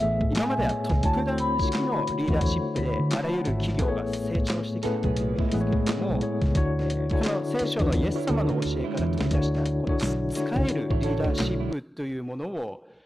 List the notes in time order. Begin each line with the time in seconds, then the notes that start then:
Already playing: B3 G#4 C#5 D#5 E5
0.00 A1 A2 A3 B3 G#4 E5, closed hi-hat
0.21 A2, kick
0.35 G#5, muted fingered electric bass stroke, snare, clap, closed hi-hat
0.58 B1
0.69 A2 A3 B3 G#4 C#5, closed hi-hat
0.89 C#2, kick, snare, closed hi-hat
1.03 D2 D3 A3 E4 F#4 C#5 A5, kick, closed hi-hat
1.38 B5, closed hi-hat
1.59 D3 A3 E4 F4 C#5, kick
1.68 F#4, closed hi-hat
1.74 snare, clap
2.07 muted fingered electric bass stroke, closed hi-hat
2.28 E2 D3 A3 E4 F#4 C5, kick, closed hi-hat
2.37 C#5, kick, closed hi-hat
2.76 D2 B5, closed hi-hat
2.99 D3
3.11 A5, snare, clap, closed hi-hat
3.33 F#5
3.45 G#1 E5, closed hi-hat
3.66 snare, closed hi-hat
3.79 A1 A2 A3 B3 G#4 B4, kick, closed hi-hat
3.88 C#5
4.13 closed hi-hat
4.35 kick
4.47 snare, clap, closed hi-hat
4.83 A2 A3 B3 C#4 G#4 A4 B4, muted fingered electric bass stroke, snare, closed hi-hat
5.03 B1 B3 G#4, kick, closed hi-hat
5.17 closed hi-hat
5.39 G#3 E4, kick
5.52 A1 A2 G#3 B3 G#4 B4, closed hi-hat
5.61 C#5
5.73 A2, kick
5.86 muted fingered electric bass stroke, snare, clap, closed hi-hat
6.09 B1
6.21 A2 A3 B3 G#4 C#5, closed hi-hat
6.42 C#2, kick, snare, closed hi-hat
6.55 D2 D3 D4 E4 F#4 C#5, kick, closed hi-hat
6.79 snare
6.90 closed hi-hat
7.10 D3 D4 E4 F#4 C#5, kick, closed hi-hat
7.23 snare, clap, closed hi-hat
7.59 muted fingered electric bass stroke, snare, closed hi-hat
7.79 E2 D3 D4 E4 F4 B4, kick, closed hi-hat
7.88 F#4
7.92 kick, closed hi-hat
8.16 E4 C#5
8.28 D2 C#4 A4, closed hi-hat
8.49 D3 A3 F#4, closed hi-hat
8.62 D2, closed hi-hat
8.84 G#3 E4
8.97 E2, closed hi-hat
9.18 C#2, snare, closed hi-hat
9.31 D2 D3 D4 E4 F#4 C#5, kick, closed hi-hat
9.55 snare
9.66 closed hi-hat
9.87 D3 D4 E4 F#4 C#5, kick
10.00 B1, snare, clap, closed hi-hat
10.35 D3 D4 E4 F#4 C#5, snare, closed hi-hat
10.56 C#2, kick
10.69 muted fingered electric bass stroke, closed hi-hat
10.90 A1 E4 C#5, kick
11.03 D3 C#4 D4 E4 F#4 A4 C#5, closed hi-hat
11.24 A3 F#4, kick
11.38 B1, snare, clap, closed hi-hat
11.60 G#3 E4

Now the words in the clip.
今まではトップダウン式のリーダーシップであらゆる企業が成長してきたというんですけれども、この聖書のイエス様の教えから取り出したこの使えるリーダーシップというものを、